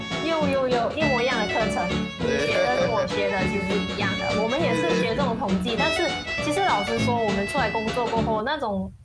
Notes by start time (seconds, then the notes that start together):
0.00 C#5
0.10 C#3 E3 A3 C#4 E4 F#4, kick, snare, hi-hat pedal
0.30 snare
0.41 F#2 C#3 E3 A3 C#4 F#4, brush sweep, kick, snare
0.71 C#3 E3 A3 C#4 F#4, kick, snare, hi-hat pedal
0.90 snare
1.01 D2 D3 F#3 A3 C#4 F#4 E5, brush sweep, kick, snare
1.19 F#5
1.30 D3 F#3 A3 C#4 D4 E4 F#4, kick, snare, hi-hat pedal
1.49 E5, snare
1.60 C#2 D3 F#3 A3 C#4 F#4 D5, brush sweep, kick, snare
1.90 D2 D3 F#3 A3 C#4 F#4 C#5, kick, snare, hi-hat pedal
2.20 E2 E3 B3 D4 G#4 B4, brush sweep, kick, snare
2.39 D5
2.49 E3 B3 D4 G#4, kick, snare, hi-hat pedal
2.68 B3 D4 E4 G#4, snare
2.80 B1 E3 B3 D4 G#4, brush sweep, kick, snare
3.09 E3 B3 D4 G#4 B4, kick, snare, hi-hat pedal
3.29 A4
3.39 D2 D3 F#3 A3 C#4 D4 F#4 A4, brush sweep, kick, snare
3.69 D3 F#3 A3 C#4 F#4 C#5, kick, snare, hi-hat pedal
3.88 snare
3.99 A1 D3 F#3 A3 C#4 F#4 C#5, brush sweep, kick, snare
4.19 D5
4.29 D3 F#3 A3 C#4 F#4, kick, snare, hi-hat pedal
4.48 C#5, snare
4.59 B1 B2 F#3 A3 D#4 F#4 B4, brush sweep, kick, snare
4.89 B2 F#3 A3 D#4 F#4, kick, snare, hi-hat pedal
5.08 snare
5.18 F#1 B2 F#3 A3 D#4 F#4, brush sweep, kick, snare
5.48 B2 F#3 A3 D#4 F#4, kick, snare, hi-hat pedal
5.66 D4 E4 F#4 G#4, snare
5.78 E2 E3 B3 D4 G#4 E5, brush sweep, kick, snare
5.97 F#5
6.08 E3 B3 D4 G#4, kick, snare, hi-hat pedal
6.26 E5, snare
6.38 B1 E3 B3 D4 G#4 D5, brush sweep, kick, snare
6.57 F#5
6.68 E3 B3 D4 G#4, kick, snare, hi-hat pedal
6.87 D5, snare
6.98 A1 C#3 E3 A3 C#4 G#4 C#5, brush sweep, kick, snare
7.17 E5
7.28 C#3 E3 A3 C#4 G#4, kick, snare, hi-hat pedal
7.46 snare
7.57 E2 C#3 E3 A3 C#4 G#4, brush sweep, kick, snare
7.87 C#3 E3 A3 C#4 G#4, kick, snare, hi-hat pedal
8.04 C#4 D4 F#4 A4, snare
8.16 D2 D3 F#3 A3 C#4 F#4, brush sweep, kick, snare